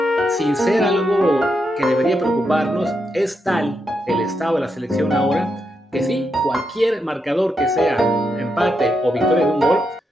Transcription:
0.00 0.10 C#4 medium
0.00 0.37 A#4 loud
0.00 0.10 C#5 medium
0.00 0.10 C#6 medium
0.18 0.51 F#4 medium
0.18 0.51 F#5 medium
0.18 0.52 F#6 medium
0.38 0.81 G#4 medium
0.59 0.76 A#3 medium
0.59 0.76 A#4 medium
0.59 0.76 A#5 medium
0.79 1.13 F#3 medium
0.79 1.13 F#4 medium
0.79 1.23 F#4 loud
0.79 1.13 F#5 medium
1.20 1.37 C#4 medium
1.20 1.66 G#4 medium
1.20 1.38 C#5 medium
1.20 1.38 C#6 medium
1.41 1.75 F4 medium
1.41 1.75 F5 medium
1.41 1.75 F6 medium
1.64 2.04 A4 medium
1.82 1.99 C4 medium
1.82 1.99 C5 medium
1.82 1.99 C6 medium
2.03 2.20 F3 medium
2.03 2.20 F4 medium
2.03 2.20 F5 medium
2.23 2.40 A#3 medium
2.23 2.40 A#4 medium
2.23 2.41 A#5 medium
2.43 3.02 A#2 soft
2.43 3.03 G#3 soft
2.43 3.03 C#4 medium
2.64 2.84 D#5 medium
2.81 2.83 E5 soft
2.85 3.23 F5 medium
3.46 3.65 A#2 soft
3.46 3.65 G#3 soft
3.46 3.65 C#4 soft
3.87 4.07 G#5 medium
4.08 4.86 D#3 medium
4.08 4.86 F#3 soft
4.08 4.87 C#4 medium
4.08 4.47 A#5 medium
4.90 5.48 G#2 medium
4.90 5.48 F#3 medium
4.90 5.49 C4 medium
5.11 5.31 F#5 medium
5.31 5.69 G#5 medium
5.92 6.20 C#3 medium
5.92 6.20 F3 soft
5.92 6.21 C4 medium
6.34 6.54 A#5 loud
6.55 6.93 C6 medium
7.57 7.77 F#4 medium
7.57 7.77 F#5 medium
7.78 7.98 G#4 medium
7.78 7.97 D5 medium
7.78 7.97 F5 medium
7.78 7.97 G#5 medium
7.97 8.56 A#2 medium
7.97 8.57 G#3 medium
7.97 8.57 D4 medium
7.97 8.56 A#4 medium
7.97 8.56 D5 medium
7.97 8.56 F5 medium
7.97 8.56 A#5 loud
8.60 8.80 G#4 medium
8.60 8.80 D5 medium
8.60 8.80 F5 medium
8.60 8.80 G#5 medium
8.79 9.18 F#4 medium
8.79 9.18 C#5 medium
8.79 9.18 D#5 medium
8.79 9.18 F#5 medium
9.16 9.48 D#3 medium
9.16 9.19 F5 medium
9.21 9.48 F#3 soft
9.21 9.49 C#4 medium
9.21 9.41 F#4 medium
9.21 9.41 C#5 medium
9.21 9.41 D#5 medium
9.21 9.41 F#5 medium
9.41 9.62 G#4 medium
9.41 9.61 G#5 medium
9.61 9.99 A#4 medium
9.61 9.99 F5 medium
9.61 9.99 F#5 medium
9.61 9.99 A#5 loud

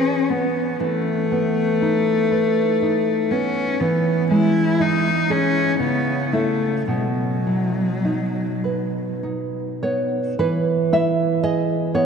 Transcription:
0.00 0.76 E3 soft
0.00 0.31 C#4 medium
0.00 0.60 G#4 soft
0.29 0.81 B3 soft
0.29 0.80 B3 soft
0.80 3.77 E3 medium
0.80 3.32 A3 medium
1.32 2.12 B3 soft
1.82 2.62 D#4 soft
2.32 3.12 B4 soft
2.82 3.61 D#4 soft
3.31 3.80 B3 soft
3.31 3.82 C#4 medium
3.80 5.75 E3 medium
3.80 4.30 B3 medium
4.31 5.10 G#3 soft
4.31 4.83 E4 medium
4.80 5.32 D#4 medium
4.80 5.59 E4 soft
5.30 5.80 C#4 medium
5.30 5.80 G#4 soft
5.80 6.85 C#3 soft
5.80 6.34 B3 medium
6.32 6.84 A3 soft
6.32 6.87 A3 medium
6.32 6.85 E4 soft
6.88 10.35 B2 soft
6.88 6.97 F#3 soft
6.96 7.06 G#3 soft
7.05 9.23 F#3 medium
7.47 8.40 F#3 soft
8.05 8.99 D#4 soft
8.64 9.58 B4 soft
9.23 10.17 D#4 soft
9.83 10.39 B3 soft
9.83 10.37 C#5 medium
10.39 12.05 E3 medium
10.39 10.90 B4 medium
10.93 11.75 E4 soft
10.93 11.42 E5 medium
11.43 12.05 G#4 medium
11.43 11.93 D#5 medium
11.94 12.05 B3 soft
11.94 12.05 C#5 medium

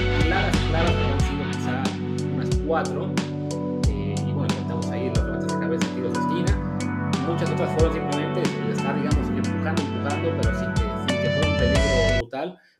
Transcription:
0.00 0.50 G1 loud
0.00 0.20 G2 medium
0.00 0.21 D3 medium
0.00 1.15 D3 medium
0.00 0.21 F#3 medium
0.00 1.15 F#3 medium
0.00 1.15 A3 medium
0.00 0.21 B3 medium
0.00 1.16 B3 medium
0.00 0.20 F#4 loud
0.00 0.53 F#4 medium
0.00 1.16 F#4 medium
0.00 0.17 A4 medium
0.00 0.86 A4 medium
0.00 1.22 B4 medium
0.00 0.50 F#5 medium
0.18 1.52 B3 medium
0.18 1.72 F#4 medium
0.18 1.18 A4 soft
0.18 kick medium
0.18 ride soft
0.23 1.72 F#3 soft
0.23 1.72 B3 soft
0.54 0.85 F#1 loud
0.54 2.18 F#4 medium
0.54 snare loud
0.54 ride medium
0.54 tambourine medium
0.87 1.18 F#1 medium
0.87 1.27 A4 medium
0.87 ride soft
1.20 3.83 G2 medium
1.20 11.71 D3 medium
1.20 11.71 F#3 medium
1.20 11.71 B3 medium
1.20 3.81 F#4 medium
1.20 kick medium
1.20 closed hi-hat medium
1.53 4.17 B3 soft
1.53 closed hi-hat soft
1.85 2.84 B4 medium
1.85 snare medium
1.85 closed hi-hat medium
2.18 3.17 D4 soft
2.18 closed hi-hat soft
2.52 5.15 F#3 soft
2.52 kick medium
2.52 closed hi-hat soft
2.85 3.01 A4 medium
2.85 closed hi-hat soft
3.01 3.50 B4 soft
3.17 4.83 D4 soft
3.17 snare medium
3.17 closed hi-hat medium
3.51 4.49 B4 medium
3.51 closed hi-hat soft
3.84 6.46 G2 medium
3.84 6.45 E4 medium
3.84 kick medium
3.84 closed hi-hat medium
4.17 6.80 B3 soft
4.17 closed hi-hat soft
4.49 5.48 B4 medium
4.49 snare medium
4.49 closed hi-hat medium
4.82 5.81 D4 medium
4.82 closed hi-hat soft
5.15 7.16 F#3 soft
5.15 kick medium
5.15 closed hi-hat medium
5.49 6.14 B4 soft
5.49 closed hi-hat soft
5.81 7.46 D4 soft
5.81 snare loud
5.81 closed hi-hat medium
6.15 7.13 B4 medium
6.15 closed hi-hat soft
6.47 9.10 G2 medium
6.47 11.71 G2 medium
6.47 11.71 A3 medium
6.47 9.09 F#4 medium
6.47 kick loud
6.47 closed hi-hat medium
6.80 9.44 B3 medium
6.80 closed hi-hat soft
7.13 7.30 G4 medium
7.13 snare medium
7.13 closed hi-hat medium
7.30 8.11 A4 soft
7.46 8.46 F#4 soft
7.46 closed hi-hat soft
7.79 10.44 F#3 medium
7.79 kick medium
7.79 closed hi-hat medium
8.12 8.77 A4 medium
8.12 closed hi-hat soft
8.45 10.10 F#4 medium
8.45 snare loud
8.45 closed hi-hat medium
8.78 9.76 A4 medium
8.78 closed hi-hat soft
9.11 11.75 G2 medium
9.11 11.73 E4 medium
9.11 kick loud
9.11 closed hi-hat medium
9.44 12.08 B3 medium
9.44 closed hi-hat soft
9.77 10.76 A4 medium
9.77 snare medium
9.77 closed hi-hat medium
10.10 11.09 F#4 medium
10.10 closed hi-hat soft
10.43 12.21 F#3 soft
10.43 kick medium
10.43 closed hi-hat soft
10.76 11.41 A4 soft
10.76 kick medium
10.76 closed hi-hat soft
11.09 12.21 F#4 medium
11.09 11.42 D5 medium
11.09 snare soft
11.09 closed hi-hat medium
11.25 high tom soft
11.42 11.75 A4 medium
11.42 11.76 D5 medium
11.42 closed hi-hat soft
11.42 mid tom medium
11.59 floor tom medium
11.75 12.21 G1 loud
11.75 12.21 D3 medium
11.75 12.21 F#3 medium
11.75 12.21 G3 medium
11.75 12.21 B3 medium
11.75 12.21 F#4 medium
11.75 12.21 B4 medium
11.75 12.21 C#5 medium
11.75 12.21 E5 medium
11.75 kick loud
11.75 crash loud
11.75 ride medium
12.09 12.21 B3 medium
12.09 ride soft

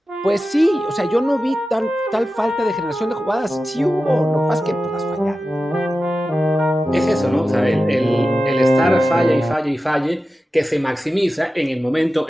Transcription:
0.09 0.36 F4 medium
0.38 0.65 G4 medium
0.65 1.22 G#4 medium
1.23 1.50 A#4 medium
1.51 1.64 A#4 medium
1.79 2.09 C5 medium
2.08 2.34 G4 medium
2.35 2.93 A#4 medium
2.92 3.48 G#4 medium
3.49 3.62 C3 medium
3.49 4.04 G4 medium
3.77 4.05 D3 medium
4.04 4.60 D#3 medium
4.04 4.17 G4 medium
4.33 4.63 A#4 medium
4.61 4.89 F3 medium
4.61 5.16 G#4 medium
4.90 5.16 F3 medium
5.17 5.30 G3 medium
5.17 5.72 G4 medium
5.45 5.75 D3 medium
5.73 6.28 F3 medium
5.73 5.86 G4 medium
6.00 6.28 F4 medium
6.29 6.84 D#3 medium
6.29 6.57 G4 medium
6.57 6.70 A#4 medium
6.84 7.12 F2 medium
6.84 7.41 C3 medium
6.84 7.21 G#4 medium
7.14 7.43 G2 medium
7.41 7.97 G#2 medium
7.41 7.69 C3 medium
7.41 9.54 C5 medium
7.70 7.82 D#3 medium
7.98 8.26 A#2 medium
7.98 8.53 C#3 medium
8.27 8.39 A#2 medium
8.54 9.10 C3 medium
8.54 8.82 C3 medium
8.83 8.95 G2 medium
9.11 9.54 A#2 medium
9.11 9.38 C3 medium
9.39 9.54 A#2 medium

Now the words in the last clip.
pues sí, o sea, yo no vi tal, tal falta de generación de jugadas. Sí hubo, lo que pasa es que pues, las fallaron. Es eso, ¿no? O sea, el, estar falla y falla y falle, que se maximiza en el momento